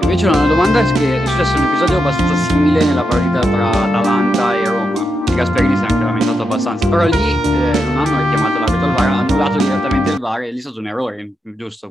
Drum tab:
HH |x-x-x-x-x-x-x-x-x-x-x-|x-x-x-x-x-x-x-x-x-x-x-|x-x-x-x-x-x-x-x-x-x---|
SD |--o---o-o---------o-o-|--o---o-----o-----o---|------o-------o---o--o|
BD |o-o---------o-o-o---o-|o-o---------o-o-o-----|o-o---------o-o-o---o-|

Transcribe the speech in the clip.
Invece una domanda è che è successo un episodio abbastanza simile nella partita tra Atalanta e Roma e Gasperini si è anche lamentato abbastanza, però lì eh, non hanno richiamato l'arbitro al VAR, hanno annullato direttamente il VAR e lì è stato un errore, giusto,